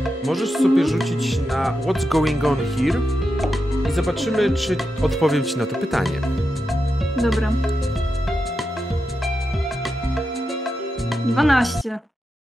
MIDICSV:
0, 0, Header, 1, 6, 480
1, 0, Start_track
1, 0, Key_signature, -4, "minor"
1, 0, Tempo, 631579
1, 288, Time_signature, 4, 2, 24, 8
1, 8977, End_track
2, 0, Start_track
2, 0, Title_t, "Synth texture"
2, 0, Program_c, 0, 99
2, 0, Note_on_c, 0, 88, 81
2, 8977, Note_off_c, 0, 88, 0
2, 8977, End_track
3, 0, Start_track
3, 0, Title_t, "Electric slide guitar"
3, 0, Program_c, 1, 29
3, 0, Note_on_c, 1, 72, 100
3, 279, Note_on_c, 1, 68, 85
3, 303, Note_off_c, 1, 72, 0
3, 973, Note_off_c, 1, 68, 0
3, 1484, Note_on_c, 1, 67, 86
3, 1970, Note_on_c, 1, 65, 82
3, 1980, Note_off_c, 1, 67, 0
3, 2035, Note_off_c, 1, 65, 0
3, 2208, Note_on_c, 1, 67, 90
3, 2442, Note_off_c, 1, 67, 0
3, 2445, Note_on_c, 1, 68, 90
3, 2925, Note_off_c, 1, 68, 0
3, 2928, Note_on_c, 1, 70, 91
3, 3163, Note_off_c, 1, 70, 0
3, 3166, Note_on_c, 1, 72, 97
3, 3616, Note_off_c, 1, 72, 0
3, 3649, Note_on_c, 1, 72, 91
3, 3884, Note_off_c, 1, 72, 0
3, 3887, Note_on_c, 1, 73, 99
3, 4337, Note_off_c, 1, 73, 0
3, 5328, Note_on_c, 1, 73, 79
3, 6048, Note_on_c, 1, 76, 92
3, 6070, Note_off_c, 1, 73, 0
3, 6288, Note_off_c, 1, 76, 0
3, 6291, Note_on_c, 1, 77, 97
3, 7010, Note_off_c, 1, 77, 0
3, 7013, Note_on_c, 1, 79, 102
3, 7248, Note_off_c, 1, 79, 0
3, 7251, Note_on_c, 1, 77, 103
3, 7975, Note_on_c, 1, 73, 88
3, 7991, Note_off_c, 1, 77, 0
3, 8661, Note_off_c, 1, 73, 0
3, 8977, End_track
4, 0, Start_track
4, 0, Title_t, "Marimba"
4, 0, Program_c, 2, 12
4, 44, Note_on_c, 2, 70, 99
4, 166, Note_off_c, 2, 70, 0
4, 176, Note_on_c, 2, 60, 67
4, 280, Note_off_c, 2, 60, 0
4, 282, Note_on_c, 2, 65, 79
4, 412, Note_off_c, 2, 65, 0
4, 525, Note_on_c, 2, 67, 65
4, 602, Note_off_c, 2, 67, 0
4, 899, Note_on_c, 2, 60, 68
4, 961, Note_off_c, 2, 60, 0
4, 1004, Note_on_c, 2, 70, 90
4, 1235, Note_off_c, 2, 70, 0
4, 1243, Note_on_c, 2, 77, 73
4, 1372, Note_off_c, 2, 77, 0
4, 1483, Note_on_c, 2, 67, 71
4, 1562, Note_off_c, 2, 67, 0
4, 1859, Note_on_c, 2, 60, 72
4, 1921, Note_off_c, 2, 60, 0
4, 1966, Note_on_c, 2, 70, 94
4, 2087, Note_off_c, 2, 70, 0
4, 2101, Note_on_c, 2, 60, 71
4, 2202, Note_off_c, 2, 60, 0
4, 2206, Note_on_c, 2, 64, 77
4, 2334, Note_off_c, 2, 64, 0
4, 2446, Note_on_c, 2, 67, 72
4, 2523, Note_off_c, 2, 67, 0
4, 2820, Note_on_c, 2, 60, 72
4, 2881, Note_off_c, 2, 60, 0
4, 2925, Note_on_c, 2, 70, 94
4, 3156, Note_off_c, 2, 70, 0
4, 3165, Note_on_c, 2, 76, 70
4, 3293, Note_off_c, 2, 76, 0
4, 3404, Note_on_c, 2, 67, 70
4, 3482, Note_off_c, 2, 67, 0
4, 3782, Note_on_c, 2, 60, 72
4, 3842, Note_off_c, 2, 60, 0
4, 3887, Note_on_c, 2, 70, 102
4, 4008, Note_off_c, 2, 70, 0
4, 4022, Note_on_c, 2, 60, 68
4, 4123, Note_off_c, 2, 60, 0
4, 4127, Note_on_c, 2, 65, 83
4, 4254, Note_off_c, 2, 65, 0
4, 4370, Note_on_c, 2, 67, 69
4, 4445, Note_off_c, 2, 67, 0
4, 4744, Note_on_c, 2, 60, 72
4, 4803, Note_off_c, 2, 60, 0
4, 4849, Note_on_c, 2, 70, 92
4, 5078, Note_off_c, 2, 70, 0
4, 5087, Note_on_c, 2, 77, 75
4, 5214, Note_off_c, 2, 77, 0
4, 5327, Note_on_c, 2, 65, 66
4, 5449, Note_off_c, 2, 65, 0
4, 5458, Note_on_c, 2, 65, 70
4, 5520, Note_off_c, 2, 65, 0
4, 5700, Note_on_c, 2, 60, 68
4, 5802, Note_off_c, 2, 60, 0
4, 5805, Note_on_c, 2, 68, 74
4, 5927, Note_off_c, 2, 68, 0
4, 5939, Note_on_c, 2, 72, 69
4, 6036, Note_off_c, 2, 72, 0
4, 6049, Note_on_c, 2, 65, 76
4, 6175, Note_off_c, 2, 65, 0
4, 6288, Note_on_c, 2, 67, 70
4, 6364, Note_off_c, 2, 67, 0
4, 6661, Note_on_c, 2, 65, 72
4, 6762, Note_off_c, 2, 65, 0
4, 6770, Note_on_c, 2, 70, 92
4, 6998, Note_off_c, 2, 70, 0
4, 7011, Note_on_c, 2, 77, 76
4, 7136, Note_off_c, 2, 77, 0
4, 7251, Note_on_c, 2, 67, 70
4, 7325, Note_off_c, 2, 67, 0
4, 7622, Note_on_c, 2, 60, 70
4, 7682, Note_off_c, 2, 60, 0
4, 7728, Note_on_c, 2, 70, 102
4, 7848, Note_off_c, 2, 70, 0
4, 7859, Note_on_c, 2, 60, 66
4, 7962, Note_off_c, 2, 60, 0
4, 7966, Note_on_c, 2, 65, 76
4, 8094, Note_off_c, 2, 65, 0
4, 8204, Note_on_c, 2, 67, 69
4, 8282, Note_off_c, 2, 67, 0
4, 8579, Note_on_c, 2, 65, 74
4, 8682, Note_off_c, 2, 65, 0
4, 8682, Note_on_c, 2, 70, 89
4, 8914, Note_off_c, 2, 70, 0
4, 8923, Note_on_c, 2, 77, 73
4, 8977, Note_off_c, 2, 77, 0
4, 8977, End_track
5, 0, Start_track
5, 0, Title_t, "Upright bass"
5, 0, Program_c, 3, 32
5, 659, Note_on_c, 3, 46, 84
5, 976, Note_off_c, 3, 46, 0
5, 1005, Note_on_c, 3, 34, 86
5, 1115, Note_off_c, 3, 34, 0
5, 1143, Note_on_c, 3, 41, 77
5, 1229, Note_off_c, 3, 41, 0
5, 1246, Note_on_c, 3, 34, 85
5, 1581, Note_off_c, 3, 34, 0
5, 1621, Note_on_c, 3, 34, 86
5, 1937, Note_off_c, 3, 34, 0
5, 1966, Note_on_c, 3, 32, 82
5, 2168, Note_off_c, 3, 32, 0
5, 2208, Note_on_c, 3, 36, 103
5, 2543, Note_off_c, 3, 36, 0
5, 2580, Note_on_c, 3, 31, 87
5, 2896, Note_off_c, 3, 31, 0
5, 2928, Note_on_c, 3, 36, 85
5, 3037, Note_off_c, 3, 36, 0
5, 3065, Note_on_c, 3, 31, 81
5, 3504, Note_off_c, 3, 31, 0
5, 3546, Note_on_c, 3, 34, 84
5, 3735, Note_off_c, 3, 34, 0
5, 3784, Note_on_c, 3, 31, 86
5, 3870, Note_off_c, 3, 31, 0
5, 4502, Note_on_c, 3, 37, 84
5, 4817, Note_off_c, 3, 37, 0
5, 4848, Note_on_c, 3, 37, 89
5, 4957, Note_off_c, 3, 37, 0
5, 4982, Note_on_c, 3, 32, 81
5, 5069, Note_off_c, 3, 32, 0
5, 5086, Note_on_c, 3, 37, 90
5, 5421, Note_off_c, 3, 37, 0
5, 5461, Note_on_c, 3, 37, 84
5, 5941, Note_on_c, 3, 32, 84
5, 5953, Note_off_c, 3, 37, 0
5, 6028, Note_off_c, 3, 32, 0
5, 6048, Note_on_c, 3, 29, 94
5, 6382, Note_off_c, 3, 29, 0
5, 6423, Note_on_c, 3, 41, 89
5, 6737, Note_off_c, 3, 41, 0
5, 6766, Note_on_c, 3, 29, 89
5, 6876, Note_off_c, 3, 29, 0
5, 6903, Note_on_c, 3, 36, 74
5, 7343, Note_off_c, 3, 36, 0
5, 7385, Note_on_c, 3, 36, 78
5, 7574, Note_off_c, 3, 36, 0
5, 7626, Note_on_c, 3, 36, 82
5, 7711, Note_off_c, 3, 36, 0
5, 8344, Note_on_c, 3, 46, 87
5, 8658, Note_off_c, 3, 46, 0
5, 8687, Note_on_c, 3, 34, 83
5, 8797, Note_off_c, 3, 34, 0
5, 8823, Note_on_c, 3, 41, 79
5, 8909, Note_off_c, 3, 41, 0
5, 8930, Note_on_c, 3, 34, 93
5, 8977, Note_off_c, 3, 34, 0
5, 8977, End_track
6, 0, Start_track
6, 0, Title_t, "Drums"
6, 42, Note_on_c, 9, 77, 77
6, 118, Note_off_c, 9, 77, 0
6, 183, Note_on_c, 9, 82, 60
6, 259, Note_off_c, 9, 82, 0
6, 289, Note_on_c, 9, 82, 54
6, 365, Note_off_c, 9, 82, 0
6, 416, Note_on_c, 9, 77, 81
6, 423, Note_on_c, 9, 82, 36
6, 492, Note_off_c, 9, 77, 0
6, 499, Note_off_c, 9, 82, 0
6, 664, Note_on_c, 9, 82, 62
6, 740, Note_off_c, 9, 82, 0
6, 765, Note_on_c, 9, 37, 94
6, 765, Note_on_c, 9, 77, 71
6, 771, Note_on_c, 9, 82, 51
6, 841, Note_off_c, 9, 37, 0
6, 841, Note_off_c, 9, 77, 0
6, 847, Note_off_c, 9, 82, 0
6, 904, Note_on_c, 9, 82, 32
6, 980, Note_off_c, 9, 82, 0
6, 1005, Note_on_c, 9, 36, 105
6, 1081, Note_off_c, 9, 36, 0
6, 1135, Note_on_c, 9, 77, 68
6, 1142, Note_on_c, 9, 82, 63
6, 1211, Note_off_c, 9, 77, 0
6, 1218, Note_off_c, 9, 82, 0
6, 1250, Note_on_c, 9, 82, 53
6, 1326, Note_off_c, 9, 82, 0
6, 1382, Note_on_c, 9, 82, 31
6, 1458, Note_off_c, 9, 82, 0
6, 1483, Note_on_c, 9, 77, 77
6, 1485, Note_on_c, 9, 36, 97
6, 1559, Note_off_c, 9, 77, 0
6, 1561, Note_off_c, 9, 36, 0
6, 1624, Note_on_c, 9, 82, 64
6, 1700, Note_off_c, 9, 82, 0
6, 1726, Note_on_c, 9, 37, 91
6, 1732, Note_on_c, 9, 82, 54
6, 1802, Note_off_c, 9, 37, 0
6, 1808, Note_off_c, 9, 82, 0
6, 1859, Note_on_c, 9, 77, 76
6, 1866, Note_on_c, 9, 82, 30
6, 1935, Note_off_c, 9, 77, 0
6, 1942, Note_off_c, 9, 82, 0
6, 2106, Note_on_c, 9, 82, 62
6, 2182, Note_off_c, 9, 82, 0
6, 2204, Note_on_c, 9, 77, 72
6, 2207, Note_on_c, 9, 36, 103
6, 2211, Note_on_c, 9, 82, 54
6, 2280, Note_off_c, 9, 77, 0
6, 2283, Note_off_c, 9, 36, 0
6, 2287, Note_off_c, 9, 82, 0
6, 2345, Note_on_c, 9, 82, 35
6, 2421, Note_off_c, 9, 82, 0
6, 2447, Note_on_c, 9, 36, 57
6, 2523, Note_off_c, 9, 36, 0
6, 2577, Note_on_c, 9, 77, 66
6, 2584, Note_on_c, 9, 82, 58
6, 2653, Note_off_c, 9, 77, 0
6, 2660, Note_off_c, 9, 82, 0
6, 2684, Note_on_c, 9, 37, 94
6, 2691, Note_on_c, 9, 82, 54
6, 2760, Note_off_c, 9, 37, 0
6, 2767, Note_off_c, 9, 82, 0
6, 2825, Note_on_c, 9, 82, 36
6, 2901, Note_off_c, 9, 82, 0
6, 2926, Note_on_c, 9, 77, 72
6, 2928, Note_on_c, 9, 36, 96
6, 3002, Note_off_c, 9, 77, 0
6, 3004, Note_off_c, 9, 36, 0
6, 3066, Note_on_c, 9, 82, 66
6, 3142, Note_off_c, 9, 82, 0
6, 3173, Note_on_c, 9, 82, 54
6, 3249, Note_off_c, 9, 82, 0
6, 3300, Note_on_c, 9, 77, 68
6, 3306, Note_on_c, 9, 82, 31
6, 3376, Note_off_c, 9, 77, 0
6, 3382, Note_off_c, 9, 82, 0
6, 3408, Note_on_c, 9, 36, 103
6, 3484, Note_off_c, 9, 36, 0
6, 3545, Note_on_c, 9, 82, 68
6, 3621, Note_off_c, 9, 82, 0
6, 3643, Note_on_c, 9, 37, 93
6, 3643, Note_on_c, 9, 77, 65
6, 3650, Note_on_c, 9, 82, 55
6, 3719, Note_off_c, 9, 37, 0
6, 3719, Note_off_c, 9, 77, 0
6, 3726, Note_off_c, 9, 82, 0
6, 3784, Note_on_c, 9, 82, 31
6, 3860, Note_off_c, 9, 82, 0
6, 4017, Note_on_c, 9, 77, 70
6, 4024, Note_on_c, 9, 82, 64
6, 4093, Note_off_c, 9, 77, 0
6, 4100, Note_off_c, 9, 82, 0
6, 4132, Note_on_c, 9, 82, 53
6, 4208, Note_off_c, 9, 82, 0
6, 4267, Note_on_c, 9, 82, 32
6, 4343, Note_off_c, 9, 82, 0
6, 4365, Note_on_c, 9, 77, 66
6, 4441, Note_off_c, 9, 77, 0
6, 4505, Note_on_c, 9, 82, 62
6, 4581, Note_off_c, 9, 82, 0
6, 4603, Note_on_c, 9, 37, 90
6, 4610, Note_on_c, 9, 82, 51
6, 4679, Note_off_c, 9, 37, 0
6, 4686, Note_off_c, 9, 82, 0
6, 4735, Note_on_c, 9, 77, 76
6, 4742, Note_on_c, 9, 82, 35
6, 4811, Note_off_c, 9, 77, 0
6, 4818, Note_off_c, 9, 82, 0
6, 4847, Note_on_c, 9, 36, 101
6, 4923, Note_off_c, 9, 36, 0
6, 4983, Note_on_c, 9, 82, 64
6, 5059, Note_off_c, 9, 82, 0
6, 5082, Note_on_c, 9, 77, 70
6, 5089, Note_on_c, 9, 82, 52
6, 5158, Note_off_c, 9, 77, 0
6, 5165, Note_off_c, 9, 82, 0
6, 5223, Note_on_c, 9, 82, 33
6, 5299, Note_off_c, 9, 82, 0
6, 5327, Note_on_c, 9, 36, 100
6, 5403, Note_off_c, 9, 36, 0
6, 5458, Note_on_c, 9, 77, 72
6, 5465, Note_on_c, 9, 82, 64
6, 5534, Note_off_c, 9, 77, 0
6, 5541, Note_off_c, 9, 82, 0
6, 5566, Note_on_c, 9, 37, 90
6, 5572, Note_on_c, 9, 82, 54
6, 5642, Note_off_c, 9, 37, 0
6, 5648, Note_off_c, 9, 82, 0
6, 5706, Note_on_c, 9, 82, 31
6, 5782, Note_off_c, 9, 82, 0
6, 5806, Note_on_c, 9, 77, 73
6, 5882, Note_off_c, 9, 77, 0
6, 5946, Note_on_c, 9, 82, 65
6, 6022, Note_off_c, 9, 82, 0
6, 6046, Note_on_c, 9, 36, 100
6, 6055, Note_on_c, 9, 82, 54
6, 6122, Note_off_c, 9, 36, 0
6, 6131, Note_off_c, 9, 82, 0
6, 6187, Note_on_c, 9, 82, 33
6, 6263, Note_off_c, 9, 82, 0
6, 6287, Note_on_c, 9, 36, 53
6, 6289, Note_on_c, 9, 77, 67
6, 6363, Note_off_c, 9, 36, 0
6, 6365, Note_off_c, 9, 77, 0
6, 6429, Note_on_c, 9, 82, 63
6, 6505, Note_off_c, 9, 82, 0
6, 6528, Note_on_c, 9, 37, 87
6, 6535, Note_on_c, 9, 82, 53
6, 6604, Note_off_c, 9, 37, 0
6, 6611, Note_off_c, 9, 82, 0
6, 6663, Note_on_c, 9, 77, 73
6, 6670, Note_on_c, 9, 82, 34
6, 6739, Note_off_c, 9, 77, 0
6, 6746, Note_off_c, 9, 82, 0
6, 6767, Note_on_c, 9, 36, 94
6, 6843, Note_off_c, 9, 36, 0
6, 6907, Note_on_c, 9, 82, 62
6, 6983, Note_off_c, 9, 82, 0
6, 7008, Note_on_c, 9, 77, 69
6, 7014, Note_on_c, 9, 82, 52
6, 7084, Note_off_c, 9, 77, 0
6, 7090, Note_off_c, 9, 82, 0
6, 7147, Note_on_c, 9, 82, 31
6, 7223, Note_off_c, 9, 82, 0
6, 7247, Note_on_c, 9, 36, 99
6, 7323, Note_off_c, 9, 36, 0
6, 7379, Note_on_c, 9, 77, 72
6, 7386, Note_on_c, 9, 82, 66
6, 7455, Note_off_c, 9, 77, 0
6, 7462, Note_off_c, 9, 82, 0
6, 7488, Note_on_c, 9, 37, 86
6, 7494, Note_on_c, 9, 82, 50
6, 7564, Note_off_c, 9, 37, 0
6, 7570, Note_off_c, 9, 82, 0
6, 7627, Note_on_c, 9, 82, 31
6, 7703, Note_off_c, 9, 82, 0
6, 7727, Note_on_c, 9, 77, 72
6, 7803, Note_off_c, 9, 77, 0
6, 7866, Note_on_c, 9, 82, 57
6, 7942, Note_off_c, 9, 82, 0
6, 7973, Note_on_c, 9, 82, 53
6, 8049, Note_off_c, 9, 82, 0
6, 8101, Note_on_c, 9, 77, 79
6, 8107, Note_on_c, 9, 82, 32
6, 8177, Note_off_c, 9, 77, 0
6, 8183, Note_off_c, 9, 82, 0
6, 8348, Note_on_c, 9, 82, 58
6, 8424, Note_off_c, 9, 82, 0
6, 8449, Note_on_c, 9, 37, 93
6, 8449, Note_on_c, 9, 77, 72
6, 8456, Note_on_c, 9, 82, 52
6, 8525, Note_off_c, 9, 37, 0
6, 8525, Note_off_c, 9, 77, 0
6, 8532, Note_off_c, 9, 82, 0
6, 8588, Note_on_c, 9, 82, 31
6, 8664, Note_off_c, 9, 82, 0
6, 8686, Note_on_c, 9, 36, 97
6, 8762, Note_off_c, 9, 36, 0
6, 8822, Note_on_c, 9, 77, 74
6, 8828, Note_on_c, 9, 82, 58
6, 8898, Note_off_c, 9, 77, 0
6, 8904, Note_off_c, 9, 82, 0
6, 8937, Note_on_c, 9, 82, 47
6, 8977, Note_off_c, 9, 82, 0
6, 8977, End_track
0, 0, End_of_file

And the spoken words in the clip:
Możesz sobie Mhm. rzucić na What's Going On Here i zobaczymy, czy odpowiem ci na to pytanie. Dobra. 12.